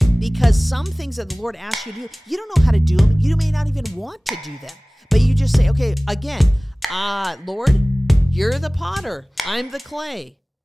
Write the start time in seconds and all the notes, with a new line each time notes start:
0.00 A#1, kick, closed hi-hat
0.44 D#2, kick, closed hi-hat
0.86 closed hi-hat
1.30 muted fingered electric bass stroke, closed hi-hat
1.71 finger snap, closed hi-hat
2.14 closed hi-hat
2.56 D#2, kick, closed hi-hat
2.99 G#1, kick, closed hi-hat
3.41 closed hi-hat
3.86 muted fingered electric bass stroke, closed hi-hat
4.27 finger snap, closed hi-hat
4.69 closed hi-hat
5.11 G#1, kick, closed hi-hat
5.54 C#2, kick, closed hi-hat
5.97 closed hi-hat
6.40 muted fingered electric bass stroke, kick, closed hi-hat
6.82 finger snap, closed hi-hat
7.25 closed hi-hat
7.67 C2, kick, closed hi-hat
8.10 F1, kick, closed hi-hat
8.52 closed hi-hat
8.96 muted fingered electric bass stroke, closed hi-hat
9.38 finger snap, closed hi-hat
9.80 closed hi-hat